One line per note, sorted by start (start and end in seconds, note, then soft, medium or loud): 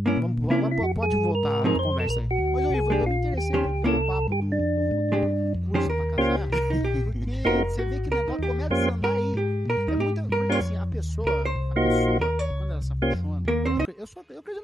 0.00 0.17 G2 medium
0.06 0.17 A#3 medium
0.06 0.17 C#4 medium
0.06 0.18 E4 medium
0.17 0.48 A#2 medium
0.49 0.80 C3 medium
0.49 0.68 A#3 medium
0.49 0.68 C#4 medium
0.49 0.60 E4 medium
0.49 0.68 E4 medium
0.71 0.83 E4 medium
0.81 1.12 F2 medium
0.81 0.92 F#4 medium
1.03 1.31 G#4 loud
1.12 1.43 G2 medium
1.35 1.63 A#4 loud
1.44 1.75 G#2 medium
1.64 1.75 F3 medium
1.64 1.75 C4 medium
1.64 1.75 D#4 medium
1.64 1.76 G#4 medium
1.64 1.78 A#4 loud
1.75 2.06 F2 medium
1.75 1.98 C5 loud
2.00 2.09 A4 medium
2.08 2.38 A#1 medium
2.08 2.18 A#4 medium
2.31 2.74 F#4 medium
2.39 2.70 D2 medium
2.70 3.01 C2 medium
2.74 3.05 G#4 medium
2.90 3.01 G#3 medium
2.90 3.02 D4 medium
2.90 3.02 G4 medium
3.02 3.33 A#1 medium
3.06 3.34 F4 medium
3.33 3.64 D#2 medium
3.37 3.84 G4 medium
3.53 3.64 D#3 medium
3.53 3.65 C#4 medium
3.53 3.65 G4 medium
3.53 3.65 C5 medium
3.65 3.96 C#2 medium
3.84 3.96 A#3 medium
3.84 3.96 C#4 medium
3.84 3.96 E4 medium
3.84 4.27 A4 medium
3.96 4.27 C2 medium
4.28 4.59 G2 medium
4.32 4.40 G4 medium
4.52 5.53 D4 medium
4.60 4.91 F2 medium
4.91 5.22 G#2 medium
5.12 5.23 G#3 medium
5.12 5.23 D4 medium
5.12 5.23 G4 medium
5.23 5.54 G2 medium
5.55 5.86 F2 medium
5.74 5.85 D#3 medium
5.74 5.85 C#4 medium
5.74 5.86 G4 medium
5.74 5.86 C5 medium
5.86 6.17 D#2 medium
5.86 6.18 A#4 medium
6.18 6.49 C#2 medium
6.18 6.36 A#3 medium
6.18 6.36 C#4 medium
6.18 6.36 F4 medium
6.18 6.36 G4 medium
6.18 6.49 G4 medium
6.18 6.36 C5 medium
6.50 6.81 C2 medium
6.50 6.70 A#4 medium
6.70 6.82 D#4 medium
6.81 7.12 A#1 medium
6.81 7.02 G4 medium
7.13 7.44 G#1 medium
7.45 7.76 F1 medium
7.45 7.62 A#3 medium
7.45 7.63 D#4 medium
7.45 7.63 F4 medium
7.45 7.63 F#4 medium
7.45 7.75 A#4 medium
7.45 7.63 C5 medium
7.76 8.07 G#1 medium
7.76 8.07 F#4 medium
8.08 8.26 C#2 medium
8.12 8.29 A#4 medium
8.27 8.33 C#2 soft
8.27 8.39 D#4 soft
8.39 8.70 D#2 medium
8.39 8.60 G4 medium
8.70 9.02 F2 medium
8.70 8.89 A#3 medium
8.70 8.89 C#4 medium
8.70 8.89 F4 medium
8.70 8.89 G4 medium
8.70 8.89 C5 medium
9.02 9.33 G2 medium
9.02 9.33 A#4 loud
9.34 9.65 G#2 medium
9.34 9.65 G4 medium
9.66 9.76 A#2 medium
9.66 9.87 A#4 medium
9.77 9.88 G2 medium
9.87 9.97 D#2 medium
9.87 9.99 D#4 medium
9.98 10.29 G#2 medium
9.98 10.11 G4 medium
10.29 10.60 G2 medium
10.29 10.52 A#4 medium
10.49 10.60 A#3 medium
10.49 10.60 C#4 medium
10.49 10.60 F4 medium
10.49 10.60 G4 medium
10.49 10.61 C5 medium
10.49 10.82 C#5 loud
10.61 10.92 F2 medium
10.92 11.23 D#2 medium
11.24 11.55 C#2 medium
11.24 11.45 A#4 medium
11.45 11.75 C5 loud
11.56 11.87 C2 medium
11.76 12.17 A#3 medium
11.76 12.18 D#4 medium
11.76 12.18 F4 medium
11.76 12.18 F#4 medium
11.76 12.18 C5 medium
11.87 12.18 A#1 medium
12.19 12.50 D#2 medium
12.19 12.39 A#4 medium
12.39 12.71 C#5 loud
12.50 12.82 C#2 medium
12.82 13.13 C2 medium
13.02 13.13 A#3 medium
13.02 13.13 C#4 medium
13.02 13.13 F4 medium
13.02 13.13 G4 medium
13.02 13.14 C5 medium
13.13 13.45 F2 medium
13.45 13.77 D#2 medium
13.45 13.66 A#3 medium
13.45 13.66 A#4 medium
13.66 13.78 C4 medium
13.66 13.78 C5 medium
13.77 13.85 C#2 medium
13.77 13.85 D#4 medium
13.77 13.85 D#5 medium